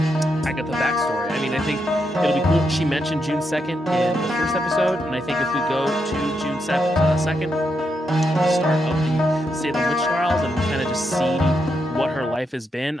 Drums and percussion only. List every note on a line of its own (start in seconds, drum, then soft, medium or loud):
0.15 tabla na medium
0.44 tabla ke medium
0.58 tabla te medium
0.72 tabla tin medium
1.01 tabla na medium
1.30 tabla te medium
1.45 tabla te medium
1.58 tabla ke medium
1.73 tabla te medium
1.87 tabla na medium
2.17 tabla na medium
2.44 tabla na loud
2.44 tabla ge medium
2.72 tabla te medium
3.01 tabla na medium
3.29 tabla na medium
3.58 tabla te medium
3.87 tabla te medium
4.15 tabla te medium
4.29 tabla te medium
4.43 tabla ke medium
4.58 tabla te medium
4.71 tabla na medium
5.00 tabla ke medium
5.13 tabla te medium
5.28 tabla tin medium
5.56 tabla na medium
5.84 tabla na medium
6.12 tabla ke medium
6.41 tabla na medium
6.69 tabla na medium
6.96 tabla na loud
6.96 tabla ge loud
7.24 tabla te medium
7.52 tabla na medium
7.80 tabla na medium
8.08 tabla te medium
8.36 tabla te medium
8.64 tabla na medium
8.92 tabla ke medium
9.19 tabla na medium
9.47 tabla ke medium
9.61 tabla te medium
9.75 tabla tin medium
10.02 tabla na medium
10.30 tabla na medium
10.30 tabla ge medium
10.58 tabla ge medium
10.85 tabla na medium
11.13 tabla na medium
11.40 tabla na loud
11.40 tabla ge medium
11.68 tabla te medium
11.95 tabla na medium
12.23 tabla na medium